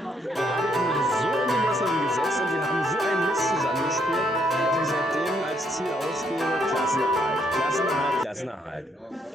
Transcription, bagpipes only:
0.36 0.59 G4 medium
0.59 0.74 A4 medium
0.74 0.92 B4 medium
0.92 0.96 D5 medium
0.96 1.11 B4 medium
1.11 1.34 A4 medium
1.34 1.49 D5 medium
1.49 1.68 B4 medium
1.68 1.72 E5 medium
1.72 1.83 D5 medium
1.83 1.87 E5 medium
1.87 2.17 B4 medium
2.17 2.24 A4 medium
2.24 2.85 G4 medium
2.85 3.00 A4 medium
3.00 3.30 G4 medium
3.30 3.37 B4 medium
3.37 3.57 A4 medium
3.57 3.98 B4 medium
3.57 3.60 D5 medium
3.98 4.13 C5 medium
4.13 4.35 A4 medium
4.35 4.51 B4 medium
4.51 4.78 C5 medium
4.78 4.88 C5 medium
4.78 4.81 D5 medium
4.88 5.23 D5 medium
6.40 6.63 G4 medium
6.63 6.73 A4 medium
6.73 6.78 C5 medium
6.78 6.97 B4 medium
6.97 7.16 B4 medium
6.97 7.01 D5 medium
7.16 7.38 A4 medium
7.38 7.53 D5 medium
7.53 7.75 C5 medium
7.75 7.87 D5 medium
7.87 8.20 B4 medium
7.87 7.90 E5 medium
8.20 8.23 A4 medium

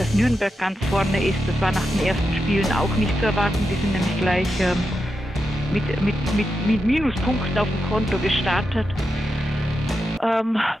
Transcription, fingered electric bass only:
0.00 0.35 D1 medium
0.83 2.14 D1 loud
2.18 2.60 E1 medium
2.64 3.06 D1 medium
3.09 3.51 G1 loud
3.54 3.96 E1 medium
4.00 4.42 A1 medium
4.45 4.87 B0 loud
4.90 5.32 B0 medium
5.35 6.22 D1 medium
6.26 6.68 A1 medium
6.72 7.14 B0 medium
7.17 8.04 F#1 medium
8.08 8.50 B0 loud
8.53 8.95 B0 medium
8.99 9.85 D1 medium
9.89 10.17 A1 medium

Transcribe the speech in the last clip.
Dass Nürnberg ganz vorne ist, das war nach den ersten Spielen auch nicht zu erwarten. Die sind nämlich gleich ähm, mit, mit, mit, mit Minuspunkten auf dem Konto gestartet. Ähm,